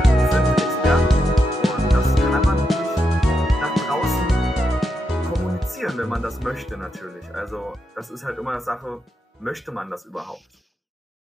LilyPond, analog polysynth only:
\new Staff \with { instrumentName = "Analog polysynth" } { \time 4/4 \key cis \dorian \tempo 4 = 113 <cis' dis' fis' ais'>4. <dis' fis' gis' b'>2~ <dis' fis' gis' b'>8 | <dis' e' gis' b'>2 <ais dis' fis' cis''>4. <dis' fis' ais' cis''>8~ | <dis' fis' ais' cis''>4. <dis' fis' gis' b'>2~ <dis' fis' gis' b'>8 | <dis' e' gis' ais' b'>2 <cis' e' gis' ais'>4. <cis' dis' fis' ais'>8~ |
<cis' dis' fis' ais'>4. <dis' e' gis' b'>2~ <dis' e' gis' b'>8 | }